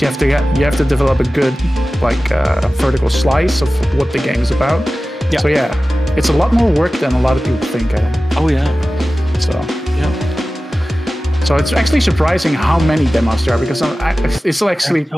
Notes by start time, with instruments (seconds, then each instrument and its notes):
Already playing: analog synth pad D3 C4 A5, synth stab A#3 D4 A4 C5 F5, clean electric guitar A#4
0.04 snare, closed hi-hat, ride
0.21 sub bass A#1, closed hi-hat, ride
0.29 snare
0.38 synth stab A#3 D4 A4 C5, cross-stick, closed hi-hat, ride
0.55 sub bass A#1, synth stab A#3 D4 A4 F5, kick, closed hi-hat, ride
0.73 snare, closed hi-hat, ride
0.90 open hi-hat, ride
0.98 snare
1.07 kick, closed hi-hat, ride
1.16 cross-stick, ride
1.24 kick, closed hi-hat, ride
1.33 snare
1.42 snare, closed hi-hat, ride
1.59 sub bass A#1, closed hi-hat, open hi-hat
1.75 sub bass A#1, synth stab A#3 D4 A4 C5, closed hi-hat, ride
1.86 snare
1.93 kick, snare, closed hi-hat, ride
2.02 sub bass A#1
2.10 snare, closed hi-hat, ride
2.19 cross-stick, snare
2.28 sub bass C2, open hi-hat, ride
2.45 analog synth pad D4 D#4 A#4, clean electric guitar A#4, kick, closed hi-hat, crash, ride
2.54 cross-stick
2.62 kick, closed hi-hat, ride
2.79 snare, closed hi-hat, ride
2.96 sub bass C2, closed hi-hat, ride
3.06 snare
3.13 synth stab A#3 D4 D#4 C5, clean electric guitar G4, cross-stick, closed hi-hat, ride
3.31 sub bass C2, synth stab A#3 D4 D#4 D#5, kick, closed hi-hat, ride
3.48 snare, closed hi-hat, ride
3.66 clean electric guitar A4, open hi-hat, ride
3.74 snare
3.83 clean electric guitar A#4, kick, closed hi-hat, ride
3.92 cross-stick, ride
4.00 kick, closed hi-hat, ride
4.09 snare
4.17 clean electric guitar D5, snare, closed hi-hat, ride
4.34 sub bass C2, closed hi-hat, open hi-hat
4.51 sub bass C2, synth stab A#3 D4 D#4 C5, clean electric guitar C5, closed hi-hat, ride
4.61 snare
4.69 synth stab A#3 D4 D#4 D#5, kick, snare, closed hi-hat, ride
4.86 clean electric guitar A#4, snare, closed hi-hat, ride
4.95 cross-stick, snare
5.03 clean electric guitar C5, open hi-hat, ride
5.21 kick, closed hi-hat, ride
5.30 cross-stick
5.38 kick, closed hi-hat, ride
5.55 snare, closed hi-hat, ride
5.72 sub bass C2, closed hi-hat, ride
5.82 snare
5.89 synth stab A#3 D4 D#4 C5, cross-stick, closed hi-hat, ride
6.06 sub bass C2, synth stab A#3 D4 D#4 D#5, kick, closed hi-hat, ride
6.24 snare, closed hi-hat, ride
6.41 open hi-hat, ride
6.51 snare
6.59 kick, closed hi-hat, ride
6.67 cross-stick, ride
6.76 kick, closed hi-hat, ride
6.85 snare
6.93 snare, closed hi-hat, ride
7.10 sub bass C2, closed hi-hat, open hi-hat
7.27 sub bass C2, synth stab A#3 D4 D#4 C5, closed hi-hat, ride
7.36 snare
7.44 synth stab A#3 D4 D#4 D#5, kick, snare, closed hi-hat, ride
7.62 snare, closed hi-hat, ride
7.71 cross-stick, snare
7.79 sub bass G1, open hi-hat, ride
7.88 sub bass D2
7.96 analog synth pad C4 F#4, clean electric guitar F#4, kick, closed hi-hat, ride
8.06 cross-stick
8.14 kick, closed hi-hat, ride
8.31 snare, closed hi-hat, ride
8.48 sub bass D2, closed hi-hat, ride
8.57 snare
8.65 synth stab F#3 D4 D#4 C5, clean electric guitar A4, cross-stick, closed hi-hat, ride
8.82 sub bass D2, synth stab F#3 D4 D#4 D#5, kick, closed hi-hat, ride
9.00 snare, closed hi-hat, ride
9.17 clean electric guitar G4, open hi-hat, ride
9.26 snare
9.34 clean electric guitar F#4, kick, closed hi-hat, ride
9.44 cross-stick, ride
9.51 kick, closed hi-hat, ride
9.61 snare
9.68 snare, closed hi-hat, ride
9.86 sub bass D2, clean electric guitar F#4, closed hi-hat, open hi-hat
10.03 sub bass D2, synth stab F#3 D4 D#4 C5, closed hi-hat, ride
10.13 snare
10.20 synth stab F#3 D4 D#4 D#5, kick, snare, closed hi-hat, ride
10.37 snare, closed hi-hat, ride
10.47 cross-stick, snare
10.55 open hi-hat, ride
10.72 kick, closed hi-hat, ride
10.81 cross-stick
10.89 kick, closed hi-hat, ride
11.07 snare, closed hi-hat, ride
11.24 sub bass D2, closed hi-hat, ride
11.33 snare
11.41 synth stab F#3 D4 D#4 C5, cross-stick, closed hi-hat, ride
11.58 sub bass D2, synth stab F#3 D4 D#4 D#5, kick, closed hi-hat, ride
11.76 snare, closed hi-hat, ride
11.93 open hi-hat, ride
12.02 snare
12.10 kick, closed hi-hat, ride
12.19 cross-stick, ride
12.28 kick, closed hi-hat, ride
12.37 snare
12.45 snare, closed hi-hat, ride
12.62 sub bass D2, closed hi-hat, open hi-hat
12.79 sub bass D2, synth stab F#3 D4 D#4 C5, snare, closed hi-hat, ride
12.96 kick, snare, closed hi-hat, open hi-hat
13.05 sub bass D2, snare, ride
13.14 snare, closed hi-hat
13.22 cross-stick, open hi-hat
13.31 sub bass D2, snare, open hi-hat, ride
13.47 analog synth pad F3 A#3 G4, synth stab A#3 F4 G4 D5, clean electric guitar F4, kick, closed hi-hat, crash, ride
13.57 cross-stick, closed hi-hat
13.66 closed hi-hat, ride
13.83 snare, closed hi-hat, ride
14.00 sub bass G1, closed hi-hat, ride
14.09 snare
14.17 synth stab A#3 F4 G4 D5, clean electric guitar A4, cross-stick, closed hi-hat, ride
14.34 sub bass G1, synth stab A#3 F4 G4, kick, closed hi-hat, ride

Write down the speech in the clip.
You have to get, you have to develop a good like uh, vertical slice of what the game is about. Yeah. So yeah, it's a lot more work than a lot of people think. I think. Oh yeah, So yeah. so it's actually surprising how many demos there are because I, I- it's actually so